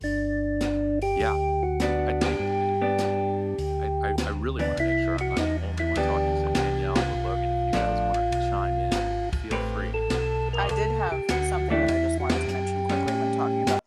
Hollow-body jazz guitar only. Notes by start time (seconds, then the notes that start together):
1.81 B3 D4
2.82 B3 D4
4.59 E3 B3 D4
5.97 E3 B3 D4
7.74 F3 A3 D4
9.52 A3 C4 G4 B4
11.70 E3 A3 D4 G4
12.90 G3 C#4